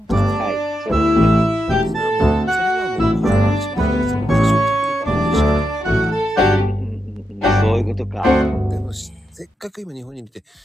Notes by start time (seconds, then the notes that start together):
0.09 G1 G2 D3 A3 B3 D4 G4 D5
0.89 D2 D3 A3 B3 E4 G4 E5
1.15 A1 A2 E3 A3 C#4 G4
1.68 E1 E2 E3 A3 C#4 G4 G5
1.95 A4 A5
2.20 D2 D3 A3 C4 F#4
2.47 F#4 F#5
2.97 A1 A2 D3 A3 C4 E4 F#4 E5
3.23 G1 G2 D3 A3 B3 D4 G4 D5
3.76 D2 D3 A3 B3 G4 B4
4.02 G1
4.09 F#1
4.16 G1
4.22 G#1
4.28 A1 A2 E3 A3 C#4 G4 C#5
5.05 E1 E2 E3 A3 C#4 D4 G4 D5
5.33 D2 D3 F#3 A3 D4 A4
5.84 A1 A2 F#3 A3 D4 F#4 A4 F#5
6.11 A4 A5
6.36 G1 D3 F#3 G3 D4 F#4 G4 D5 F#5 G5
7.43 G1 D3 F#3 G3 D4 F#4 G4 D5 F#5 G5
8.23 D2 D3 F#3 A3 C4 D4 F#4 C5 D5 F#5
8.52 G1 G2 G3 B3 F#4